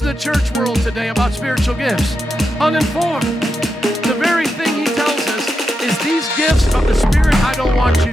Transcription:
Already playing: A#2 D#3 A#3 D#4 A#4 D#5, riser
0.25 closed hi-hat
0.34 kick, snare, closed hi-hat
0.55 A#3 A#4, closed hi-hat
0.66 closed hi-hat
0.76 kick, snare, closed hi-hat
1.17 G#3 G#4, kick, snare, closed hi-hat
1.37 closed hi-hat
1.58 kick, snare, closed hi-hat
1.89 closed hi-hat
1.99 kick, snare, closed hi-hat
2.19 closed hi-hat
2.31 closed hi-hat
2.40 kick, snare, closed hi-hat
2.81 kick, snare, closed hi-hat
3.02 closed hi-hat
3.22 A#3 A#4, kick, snare, closed hi-hat
3.43 snare
3.54 closed hi-hat
3.63 kick, snare, closed hi-hat
3.84 G#3 G#4, snare, closed hi-hat
3.95 closed hi-hat
4.04 A#3 A#4, kick, snare, closed hi-hat
4.25 snare
4.45 kick, snare, closed hi-hat
4.66 G#3 G#4, snare, closed hi-hat
4.87 A#3 A#4, kick, snare, closed hi-hat
4.98 snare
5.07 snare
5.18 snare, closed hi-hat
5.28 A#3 A#4, kick, snare, closed hi-hat
5.39 snare
5.48 snare, closed hi-hat
5.59 snare, closed hi-hat
5.69 A#3 A#4, kick, snare, closed hi-hat, reverse cymbal
5.80 snare
5.89 A#3 A#4, snare
6.01 snare
6.10 A#3 A#4
6.30 A#3 A#4
6.51 D#1 A#2 D#3 A#3 D#4 D#5, kick, crash, sub drop
6.71 closed hi-hat
6.83 D#1
7.03 D#1
7.13 kick, closed hi-hat
7.24 closed hi-hat
7.33 snare, clap
7.54 finger snap, closed hi-hat
7.65 F#1
7.85 D#2
7.95 finger snap, closed hi-hat

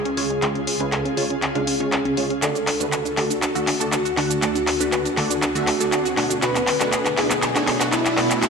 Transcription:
Already playing: C#2 C#3 F4 G#4
0.05 C#4, closed hi-hat
0.17 C#3 G#3 C#4 F4 C#5, open hi-hat
0.30 G#3, closed hi-hat
0.42 C#3 G#3 C#4 F4 G#4 C#5, clap, closed hi-hat
0.55 C#4, closed hi-hat
0.67 C#4, open hi-hat
0.80 C#3 G#3 C#4 F4 B4, closed hi-hat
0.92 A4, clap, closed hi-hat
1.05 C#4, closed hi-hat
1.17 C#3 G#3 C#4 F4 C#5, open hi-hat
1.30 C#4, closed hi-hat
1.42 C#4, clap, closed hi-hat
1.55 C#3 G#3 C#4 D4 F4 F5, closed hi-hat
1.67 C#4, open hi-hat
1.80 C#3 G#3 C#4 F4 C#5, closed hi-hat
1.92 C#4, clap, closed hi-hat
2.05 C#4, closed hi-hat
2.17 G#3 C#4 F4 C#5, open hi-hat
2.30 C#4, closed hi-hat
2.42 D2 D3 A3 D4 F#4 A4 D5, clap, closed hi-hat, riser, cabasa
2.55 D4, closed hi-hat, cabasa
2.67 D4, clap, open hi-hat
2.80 D3 A3 D4 F#4 B4, closed hi-hat, cabasa
2.92 B4, clap, closed hi-hat, cabasa
3.05 D4, closed hi-hat, cabasa
3.17 D3 A3 D4 F#4 A4 D5, clap, open hi-hat
3.30 D4, closed hi-hat, cabasa
3.42 D4, clap, closed hi-hat, cabasa
3.55 D3 A3 D4 F#4 E5, closed hi-hat, cabasa
3.67 D4, clap, open hi-hat
3.80 D3 A3 D4 F#4 A4 D5, closed hi-hat, cabasa
3.92 D4 F#4, clap, closed hi-hat, cabasa
4.05 F#4, closed hi-hat, cabasa
4.17 D3 A3 D4 F#4 F#5, clap, open hi-hat
4.30 D4, closed hi-hat, cabasa
4.42 D3 A3 D4 F#4 G#4 A4 D5, clap, closed hi-hat, cabasa
4.55 D4, closed hi-hat, cabasa
4.67 D4, clap, open hi-hat
4.80 D3 A3 D4 F#4 B4, closed hi-hat, cabasa
4.92 B4, clap, closed hi-hat, cabasa
5.05 D4, closed hi-hat, cabasa
5.17 D3 A3 D4 F#4 A4 D5, clap, open hi-hat
5.30 D4, closed hi-hat, cabasa
5.42 D4, clap, closed hi-hat, cabasa
5.55 D3 A3 D4 F#4 E5, closed hi-hat, cabasa
5.67 D4, clap, open hi-hat
5.80 D3 A3 D4 F#4 A4 D5, closed hi-hat, cabasa
5.92 D4, clap, closed hi-hat, cabasa
6.05 F#4, closed hi-hat, cabasa
6.17 B2 A3 D4 F#4 F#5, clap, open hi-hat
6.30 D4, closed hi-hat, cabasa
6.42 B2 F#3 A3 D4 F#4 B4, clap, closed hi-hat, cabasa
6.55 B3, clap, closed hi-hat, cabasa
6.67 B3, clap, open hi-hat
6.80 B2 A3 B3 D4 F#4 A4, clap, closed hi-hat, cabasa
6.92 G#4, clap, closed hi-hat, cabasa
7.05 B3, clap, closed hi-hat, cabasa
7.17 B2 A3 D4 E4 F#4 G#4 B4, clap, open hi-hat
7.30 B3, clap, closed hi-hat, cabasa
7.42 B3, clap, closed hi-hat, cabasa
7.55 B2 A3 D4 F#4 C#5, clap, closed hi-hat, cabasa
7.67 B3, clap, open hi-hat
7.80 B2 A3 D4 F#4 B4, clap, closed hi-hat, cabasa
7.92 B3 E4, clap, closed hi-hat, cabasa
8.05 D4, clap, closed hi-hat, cabasa
8.17 B2 A3 B3 D4 F#4 D5, clap, open hi-hat
8.31 B3, clap, closed hi-hat, cabasa
8.42 B2 A3 D4 F#4 B4, clap, closed hi-hat, cabasa

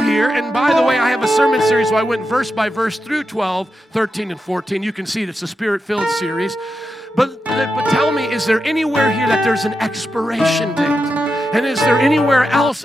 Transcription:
Already playing: D4 E4
0.00 D4
0.55 D4
0.68 E4
0.72 E4
0.88 G4
1.23 A4
1.57 A2 A4
1.62 A4
5.98 A#4
6.85 A4
7.46 A2 A4
7.51 A4
7.79 D5
7.85 A4 A#4
8.13 A#4
8.95 A2 A4
9.27 G4 A4
9.32 G4
10.39 E3 E4
10.77 D4
10.86 D4
10.90 D4
10.97 D4
11.03 D4
11.10 D4
11.16 D4
11.26 A4
11.77 A#2 A4
11.82 A#4
12.11 A#4
12.17 G3
12.54 A#3

